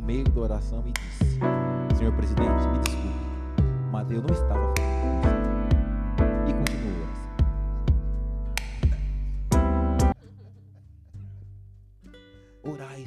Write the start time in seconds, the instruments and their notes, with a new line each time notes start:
Already playing: 808-style bass G1, grand piano A3 B3 D4 E4
0.26 808-style bass G1, kick
0.96 finger snap
1.21 808-style bass C3, kick
1.41 grand piano F#3 B3 D4 E4
1.90 808-style bass C2, kick
2.37 808-style bass C2, grand piano F#3 B3 D4 D#4, kick
2.46 grand piano E4
2.86 finger snap
3.58 808-style bass C3, kick
4.28 808-style bass C2, grand piano A4 C5, kick
4.55 grand piano G4 B4
4.76 808-style bass C2, grand piano E4 G4, finger snap
5.02 grand piano C4 E4
5.23 808-style bass G1, grand piano A3 B3 D4 E4, kick
5.71 808-style bass G1, kick
6.18 808-style bass G1, grand piano A3 B3 D4 E4, kick
6.67 finger snap
7.39 808-style bass G1, kick
7.88 808-style bass G1, kick
8.57 finger snap
8.83 808-style bass G1, kick
9.51 808-style bass D2, grand piano G3 B3 C4 E4, kick, closed hi-hat
9.99 808-style bass D2, grand piano G3 B3 C4 G4, kick, closed hi-hat